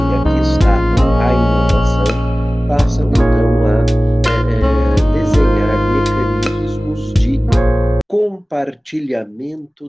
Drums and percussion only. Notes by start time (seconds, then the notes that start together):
0.61 kick, closed hi-hat
0.97 kick, closed hi-hat
1.69 kick, closed hi-hat
2.06 cross-stick, closed hi-hat
2.79 kick, closed hi-hat
3.15 kick, closed hi-hat
3.88 closed hi-hat
4.24 cross-stick, closed hi-hat
4.97 kick, closed hi-hat
5.34 kick, closed hi-hat
6.06 closed hi-hat
6.43 cross-stick, closed hi-hat
7.16 kick, closed hi-hat
7.52 kick, closed hi-hat